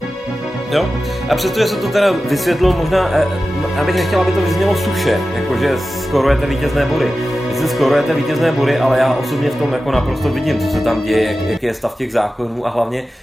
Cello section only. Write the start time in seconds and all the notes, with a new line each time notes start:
0.01 B2
0.27 B2
0.40 B2
0.53 B2
0.66 B2
0.79 B2
0.92 B2
1.05 B2
1.19 B2
1.31 B2
1.45 B2
1.58 B2
1.71 B2
1.84 B2
2.11 B2
2.23 B2
2.36 B2
2.50 B2
2.64 F#2
6.28 B2
9.94 F#2
10.06 F#2
10.20 F#2
10.33 F#2
10.46 F#2
10.59 F#2
10.73 F#2
10.86 F#2
11.12 F#2
11.25 F#2
11.38 F#2
11.51 F#2